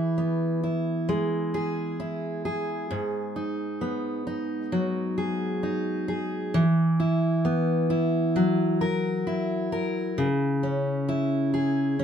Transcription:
steel-string acoustic guitar
Already playing: E3 E4 G#4
0.18 B3
0.64 E4
1.09 G#3
1.54 G#4
2.00 E4
2.45 G#4
2.91 G#2
3.36 D#4
3.81 B3
4.27 D#4
4.72 F#3
5.18 G#4
5.63 D#4
6.08 G#4
6.54 E3
7.00 E4
7.45 B3
7.90 E4
8.36 F#3
8.81 A#4
9.27 E4
9.72 A#4
10.18 C#3
10.63 C#4
11.09 E4
11.54 G#4
11.99 C#4

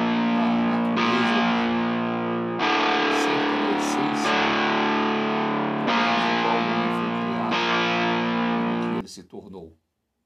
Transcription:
overdriven electric guitar
Already playing: A#2 F3 A#3
0.96 A#2 F3 A#3
2.59 D2 A2 D3
4.24 D2 A2 D3
5.88 A#2 F3 A#3
7.51 A#2 F3 A#3

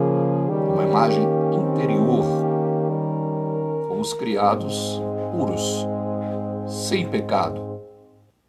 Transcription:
french horn
Already playing: C#3 F3 A#3 G#4
0.49 D#3 G3 C#4 G4
1.02 A#3
1.60 C4 G4
2.21 A#3
2.89 G3 A#4
4.41 G#2 G#3 C4 G#4

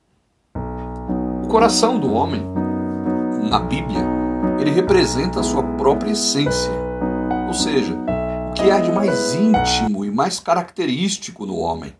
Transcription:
grand piano
0.55 B1
1.08 F#3 B3 D#4
1.59 F#3 B3 D#4
2.07 F#2
2.55 F#3 B3 D#4
3.06 F#3 B3 D#4
3.51 B1
3.95 F#3 B3 D#4
4.43 F#3 B3 D#4
4.87 B1
5.37 G#3 B3 E4
5.91 G#3 B3 E4
6.46 B1 B4
7.01 F#3 B3 D#4
7.31 F#5
7.58 F#3 B3 D#4
8.08 B1 E5
8.59 G#3 B3 E4 D#5
8.96 C#5
9.08 G#3 B3 E4 B4
9.54 B1 F#5

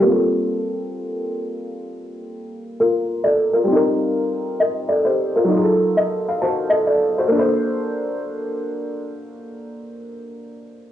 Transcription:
upright piano
0.00 G3 A#3
0.04 C4 F4
0.10 A4
2.80 F4 A#4
3.24 A4 D5
3.53 F4 A#4
3.64 G3 C4
3.72 D#4
3.76 A#4
4.60 A#4 D#5
4.89 A4 D5
5.05 G4 C5
5.36 F4 A#4
5.44 F#3 D#4
5.52 F4
5.56 G#4
5.63 A4
5.97 D#5
6.29 F5
6.42 F#4 C5 A5
6.70 A4 D#5
6.87 A4 D5
7.18 F#4 C5
7.28 A#3
7.32 D4 A4
7.39 C5

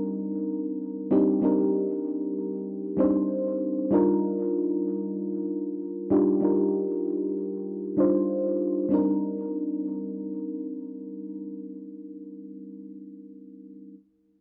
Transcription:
fm electric piano
Already playing: G3 C4 D4 D#4 A#4
1.11 G3 C4 D4 D#4 G4
1.41 G3 C4 D4 D#4 A#4
2.97 G3 C4 D4 D#4 C5
3.91 G3 D4 D#4 F4 A#4
6.10 G3 D4 D#4 F4 G4
6.41 G3 D4 D#4 F4 A#4
7.97 G3 D4 D#4 F4 C5
8.89 G3 C4 D4
8.93 D#4 A#4

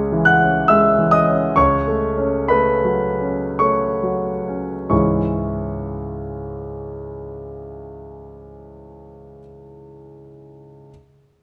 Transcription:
grand piano
Already playing: C#2 G#3 C#4 C#5 C#6
0.12 E3
0.25 F#5 F#6
0.41 C#4
0.68 G#3 E5 E6
0.99 E3
1.11 D#5 D#6
1.27 C#4
1.56 C#2 C#5 C#6
1.87 A3
2.17 C#4
2.48 A3 B4 B5
2.84 F#3
3.20 C#4
3.59 A3 C#5 C#6
4.03 F#3
4.48 C#4
4.90 C#2 G#2 E3 G#3 C#4 E4 C#6

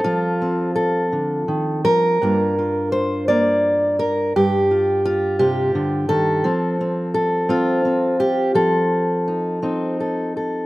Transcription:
steel-string acoustic guitar
Already playing: A4
0.04 F3 F4
0.42 C4
0.76 A4
1.12 D3
1.48 D#3
1.84 F3 A#4
2.22 G2 A#3 D4 F4
2.59 F4
2.92 C5
3.28 A#3 D5
3.99 A#4
4.36 G2 G4
4.71 F4
5.05 F4
5.39 C3 G4
5.75 D3
6.09 D#3 A4
6.44 F3 C4
6.81 C4
7.14 A4
7.49 C4 F4
7.85 C4
8.20 G4
8.55 F3 A4
9.28 D#4
9.62 C4 D#4
10.00 A4
10.37 A4

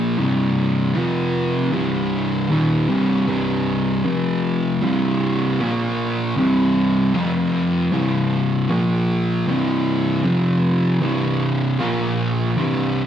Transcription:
distorted electric guitar
Already playing: A#2 F3 A#3
0.18 C2 G2 C3
0.95 F2 C3 F3
1.72 C2 G2 C3
2.50 D#2 A#2 D#3
2.89 C2 G2 C3
3.28 C2 G2 C3
4.05 F2 C3 F3
4.82 C2 G2 C3
5.59 A#2 F3 A#3
6.36 C2 G2 C3
7.14 F2 C3 F3
7.92 C2 G2 C3
8.70 A#2 F3 A#3
9.47 C2 G2 C3
10.24 F2 C3 F3
11.01 C2 G2 C3
11.79 A#2 F3 A#3
12.57 C2 G2 C3

